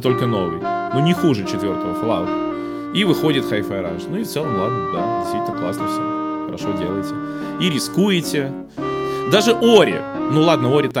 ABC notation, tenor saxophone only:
X:1
M:4/4
L:1/8
Q:1/4=110
K:Bb
V:1 name="Tenor saxophone"
G2 F F D E3 | E D6 z | G2 F F D E3 | E D6 z |
G2 F F _D E3 |]